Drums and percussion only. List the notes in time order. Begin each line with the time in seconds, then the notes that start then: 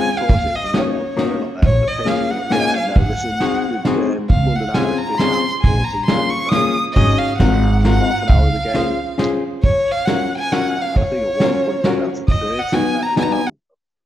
0.29 kick, ride
0.74 snare, ride
1.18 snare, ride
1.62 kick, ride
2.07 snare, ride
2.51 snare, ride
2.96 kick, ride
3.40 snare, ride
3.85 snare, ride
4.30 kick, ride
4.74 snare, ride
5.19 snare, ride
5.64 kick, ride
6.08 snare, ride
6.52 snare, ride
6.96 kick, ride
7.40 snare, ride
7.85 snare, ride
8.29 kick, ride
8.75 snare, ride
9.19 snare, ride
9.64 kick, ride
9.87 ride
10.07 snare, ride
10.52 snare, ride
10.96 kick, ride
11.40 snare, ride
11.84 snare, ride
12.28 kick, ride
12.52 ride
12.72 snare, ride
13.17 snare, ride